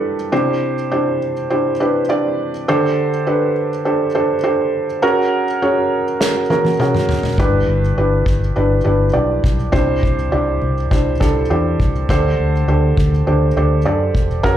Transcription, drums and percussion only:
6.21 snare soft
6.50 high tom medium
6.65 high tom medium
6.80 mid tom medium
6.95 mid tom medium
7.09 floor tom medium
7.23 floor tom medium
7.38 kick medium
8.26 kick medium
9.44 kick medium
9.73 kick medium
10.03 kick medium
10.91 kick medium
11.21 kick medium
11.80 kick medium
12.09 kick medium
12.97 kick medium
14.15 kick medium
14.44 kick medium

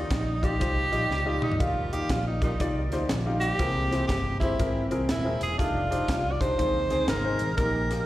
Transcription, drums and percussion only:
0.11 kick medium
0.11 snare medium
0.11 closed hi-hat medium
0.43 kick medium
0.43 closed hi-hat medium
0.61 kick medium
0.61 closed hi-hat medium
0.93 closed hi-hat soft
1.11 snare soft
1.42 mid tom medium
1.52 floor tom medium
1.60 kick loud
1.60 closed hi-hat medium
1.93 closed hi-hat medium
2.09 kick medium
2.09 snare loud
2.09 closed hi-hat medium
2.42 kick medium
2.42 closed hi-hat medium
2.60 kick medium
2.60 closed hi-hat medium
2.92 snare soft
2.92 closed hi-hat medium
3.09 snare loud
3.09 closed hi-hat medium
3.41 closed hi-hat medium
3.59 kick loud
3.59 closed hi-hat medium
3.92 snare soft
3.92 closed hi-hat medium
4.09 kick medium
4.09 snare medium
4.09 closed hi-hat medium
4.41 kick medium
4.41 closed hi-hat medium
4.59 kick medium
4.59 closed hi-hat medium
4.91 closed hi-hat medium
5.09 snare loud
5.09 closed hi-hat medium
5.41 closed hi-hat medium
5.59 kick medium
5.59 closed hi-hat medium
5.92 closed hi-hat medium
6.08 kick medium
6.08 snare medium
6.08 closed hi-hat medium
6.41 kick medium
6.41 closed hi-hat medium
6.59 kick medium
6.59 closed hi-hat medium
6.90 snare soft
6.90 closed hi-hat medium
7.08 snare loud
7.08 closed hi-hat medium
7.39 closed hi-hat medium
7.58 kick medium
7.58 closed hi-hat medium
7.90 snare soft
7.90 closed hi-hat medium

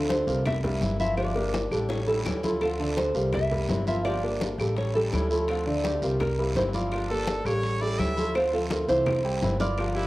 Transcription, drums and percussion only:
0.09 high bongo medium
0.09 high conga medium
0.09 short guiro medium
0.27 high bongo soft
0.27 high conga soft
0.27 short guiro medium
0.46 high bongo medium
0.46 high conga soft
0.46 low conga medium
0.46 long guiro medium
0.46 claves medium
0.63 high bongo soft
0.63 high conga soft
0.63 low conga medium
0.81 high bongo soft
0.81 low bongo medium
0.81 high conga medium
0.81 short guiro medium
1.00 high conga medium
1.00 short guiro medium
1.17 high bongo medium
1.17 high conga soft
1.17 long guiro medium
1.17 claves medium
1.36 high bongo medium
1.36 high conga soft
1.54 low bongo medium
1.54 high conga medium
1.54 short guiro medium
1.72 short guiro medium
1.72 claves medium
1.90 low bongo loud
1.90 high conga soft
1.90 long guiro medium
2.08 low bongo medium
2.08 high conga soft
2.26 low bongo medium
2.26 high conga medium
2.26 short guiro medium
2.26 claves medium
2.43 low bongo medium
2.43 high conga medium
2.43 short guiro medium
2.61 high bongo medium
2.61 high conga soft
2.61 long guiro medium
2.61 claves medium
2.80 high conga soft
2.97 high bongo medium
2.97 high conga medium
2.97 short guiro medium
3.15 high bongo soft
3.15 high conga soft
3.15 short guiro medium
3.33 high bongo medium
3.33 high conga soft
3.33 low conga medium
3.33 long guiro medium
3.33 claves medium
3.51 high bongo soft
3.51 high conga soft
3.51 low conga medium
3.69 high bongo soft
3.69 low bongo medium
3.69 high conga medium
3.69 short guiro medium
3.87 high conga medium
3.87 short guiro medium
4.05 high bongo medium
4.05 high conga soft
4.05 long guiro medium
4.05 claves medium
4.24 high conga soft
4.41 high bongo medium
4.41 high conga medium
4.41 short guiro medium
4.59 high bongo soft
4.59 short guiro medium
4.59 claves medium
4.77 high bongo medium
4.77 high conga soft
4.77 long guiro medium
4.95 high bongo soft
4.95 high conga soft
5.12 high bongo soft
5.12 low bongo medium
5.12 high conga medium
5.12 short guiro medium
5.12 claves medium
5.31 short guiro medium
5.48 high bongo medium
5.48 high conga soft
5.48 long guiro medium
5.48 claves medium
5.67 high conga soft
5.84 high bongo medium
5.84 high conga medium
5.84 short guiro medium
6.02 high bongo soft
6.02 high conga soft
6.02 short guiro medium
6.20 high bongo medium
6.20 high conga soft
6.20 low conga medium
6.20 long guiro medium
6.20 claves medium
6.38 high bongo soft
6.38 high conga soft
6.56 high bongo soft
6.56 low bongo medium
6.56 high conga medium
6.56 short guiro medium
6.73 high conga medium
6.73 short guiro medium
6.92 high bongo medium
6.92 high conga soft
6.92 long guiro medium
6.92 claves medium
7.10 high conga soft
7.27 high bongo medium
7.27 high conga loud
7.27 short guiro medium
7.46 high bongo soft
7.46 short guiro medium
7.46 claves medium
7.63 high bongo medium
7.63 high conga soft
7.63 long guiro medium
7.81 high bongo soft
7.81 high conga soft
7.99 high bongo soft
7.99 low bongo medium
7.99 high conga medium
7.99 short guiro medium
7.99 claves medium
8.17 high conga medium
8.17 short guiro medium
8.35 high bongo medium
8.35 long guiro medium
8.35 claves medium
8.53 high bongo soft
8.53 high conga soft
8.71 high bongo medium
8.71 high conga medium
8.71 short guiro medium
8.89 high bongo soft
8.89 high conga soft
8.89 short guiro medium
9.06 high bongo medium
9.06 high conga soft
9.06 low conga medium
9.06 long guiro medium
9.06 claves medium
9.25 high conga soft
9.42 high bongo soft
9.42 low bongo medium
9.42 high conga medium
9.42 short guiro medium
9.60 high bongo soft
9.60 high conga medium
9.60 short guiro medium
9.78 high bongo medium
9.78 high conga soft
9.78 long guiro medium
9.78 claves medium
9.96 high bongo soft
9.96 high conga soft

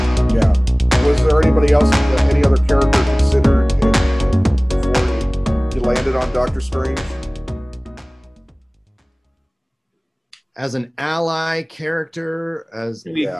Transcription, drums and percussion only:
0.04 closed hi-hat soft
0.17 closed hi-hat medium
0.29 closed hi-hat soft
0.29 high conga medium
0.42 kick loud
0.42 closed hi-hat medium
0.55 closed hi-hat soft
0.67 closed hi-hat medium
0.80 closed hi-hat medium
0.92 kick loud
0.92 clap loud
0.92 closed hi-hat medium
1.05 closed hi-hat soft
1.18 closed hi-hat medium
1.30 closed hi-hat medium
1.43 kick loud
1.43 closed hi-hat medium
1.43 high conga medium
1.68 closed hi-hat medium
1.81 closed hi-hat medium
1.81 high conga medium
1.93 kick loud
1.93 clap loud
1.93 closed hi-hat medium
2.18 clap medium
2.18 closed hi-hat medium
2.31 closed hi-hat medium
2.43 kick loud
2.43 closed hi-hat medium
2.56 closed hi-hat soft
2.69 closed hi-hat medium
2.81 closed hi-hat medium
2.94 kick loud
2.94 clap loud
2.94 closed hi-hat medium
3.07 closed hi-hat soft
3.19 closed hi-hat medium
3.32 closed hi-hat medium
3.44 kick loud
3.44 closed hi-hat medium
3.44 high conga medium
3.70 closed hi-hat medium
3.82 closed hi-hat medium
3.82 high conga medium
3.95 kick loud
3.95 clap loud
3.95 closed hi-hat medium
4.20 closed hi-hat medium
4.33 closed hi-hat medium
4.33 high conga medium
4.45 kick loud
4.45 closed hi-hat medium
4.58 closed hi-hat soft
4.71 closed hi-hat medium
4.83 closed hi-hat medium
4.96 kick loud
4.96 clap loud
4.96 closed hi-hat medium
5.08 closed hi-hat soft
5.21 closed hi-hat medium
5.34 closed hi-hat medium
5.46 kick loud
5.46 closed hi-hat medium
5.46 high conga medium
5.71 closed hi-hat medium
5.84 closed hi-hat medium
5.84 high conga medium
5.97 kick loud
5.97 clap loud
5.97 closed hi-hat medium
6.22 clap medium
6.22 closed hi-hat medium
6.35 closed hi-hat medium
6.47 kick loud
6.47 closed hi-hat medium
6.60 closed hi-hat soft
6.73 closed hi-hat medium
6.85 closed hi-hat medium
6.97 kick loud
6.97 clap loud
6.97 closed hi-hat medium
7.10 closed hi-hat soft
7.23 closed hi-hat medium
7.36 closed hi-hat medium
7.48 kick loud
7.48 closed hi-hat medium
7.48 high conga medium
7.73 closed hi-hat medium
7.86 closed hi-hat medium
7.86 high conga medium
7.98 kick loud
7.98 clap loud
7.98 closed hi-hat medium
8.24 closed hi-hat medium
8.36 closed hi-hat medium
8.36 high conga medium
8.49 kick loud
8.49 closed hi-hat medium
8.62 closed hi-hat soft
8.74 closed hi-hat medium
8.87 closed hi-hat medium
8.99 kick loud
8.99 clap loud
8.99 closed hi-hat medium
9.12 closed hi-hat soft
9.25 closed hi-hat medium
9.37 closed hi-hat medium

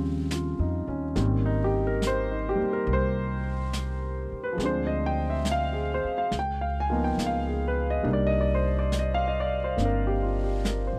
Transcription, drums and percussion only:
0.31 snare soft
0.31 hi-hat pedal soft
1.16 brush sweep soft
1.16 snare soft
2.02 snare soft
2.02 hi-hat pedal medium
2.88 brush sweep soft
3.73 snare soft
3.73 hi-hat pedal medium
4.60 brush sweep soft
4.60 snare soft
5.45 snare soft
5.45 hi-hat pedal soft
6.32 brush sweep soft
6.32 snare soft
7.19 snare soft
7.19 hi-hat pedal soft
8.06 brush sweep soft
8.92 snare soft
8.92 hi-hat pedal soft
9.78 brush sweep soft
9.78 snare soft
10.65 snare soft
10.65 hi-hat pedal soft

